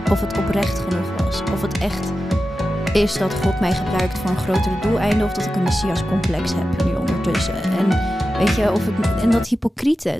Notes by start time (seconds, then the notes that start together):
Already playing: C#3 F#3 A3 E4
0.06 F#1 F#3 C#4 E4 A4 E5, kick, closed hi-hat
0.34 C#2 E5, closed hi-hat
0.62 F#3 C#4 E4 G#4 C#5, finger snap, kick, closed hi-hat
0.91 F#2, closed hi-hat
1.18 C#5, kick, closed hi-hat
1.34 F#3 C#4 E4 A4
1.47 C#2, closed hi-hat
1.75 finger snap, kick, closed hi-hat
1.90 F#1 F#3 C#4 E4 F#4
2.03 closed hi-hat
2.30 C#2 G#3 B3 F#4 C#5, kick, closed hi-hat
2.58 G#1 G#3 C#4 F#4 B4 C#5, closed hi-hat
2.86 E5, finger snap, kick, closed hi-hat
3.15 C#3, closed hi-hat
3.30 G#3 C#4 F#4 B4
3.42 F#5, kick, closed hi-hat
3.71 G#1, closed hi-hat
3.86 G#3 C#4 F#4 B4
3.99 finger snap, kick, closed hi-hat
4.14 C#2
4.27 closed hi-hat
4.54 C#2 G#3 C#4 F#4 B4 G#5, kick, closed hi-hat
4.82 G#1 E5, closed hi-hat
5.10 G#3 C#4 F#4 C#5 F#5, finger snap, kick, closed hi-hat
5.40 C#3, closed hi-hat
5.66 G#5, kick, closed hi-hat
5.82 G#3 C#4 F#4 C#5
5.96 G#1, closed hi-hat
6.24 finger snap, kick, closed hi-hat
6.38 F2 G#3 C#4 F#4 B4
6.52 closed hi-hat
6.78 F#2 E3 A3 C#4 F#4 C#5, kick, closed hi-hat
7.07 C#2 A3 E4 F#4 C#5, closed hi-hat
7.35 E5, kick, snare, clap, closed hi-hat
7.64 F#3, closed hi-hat
7.79 A3 E4 F#4 A4
7.91 F#5, kick, closed hi-hat
8.20 C#2, closed hi-hat
8.35 A3 E4 F#4 C#5
8.48 kick, snare, clap, closed hi-hat
8.63 F#2
8.76 closed hi-hat
9.03 F#2 A3 B3 E4 F#4 C#5 E5, kick, closed hi-hat, shaker
9.19 shaker
9.31 C#2 E5, closed hi-hat, shaker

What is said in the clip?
Of het oprecht genoeg was. Of het echt is dat God mij gebruikt voor een grotere doeleinde. Of dat ik een messias complex heb nu ondertussen. En weet je, of het, en dat hypocriete.